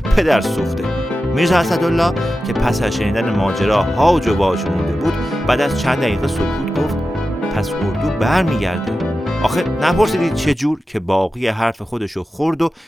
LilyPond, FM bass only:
\new Staff \with { instrumentName = "FM bass" } { \clef bass \time 4/4 \key a \minor \tempo 4 = 114 a,,8 r16 a,16 e,8 a,,8 r16 c,16 r16 e,16 a,16 r16 a,,16 g,,16 | a,,8 r16 a,16 a,,8 c,8 r16 a,,16 r16 a,,16 c,8 f,,8 | e,,8 r16 e,16 d,8 g,,8 r16 gis,,16 r16 d,16 e,16 r16 e,,16 f,,16 | e,,8 r16 e,16 e,,8 gis,,8 r16 g,,16 r16 g,,16 gis,,8 gis,,8 |
a,,8 r16 a,16 e,8 a,,8 r16 c,16 r16 e,16 a,16 r16 a,,16 g,,16 | }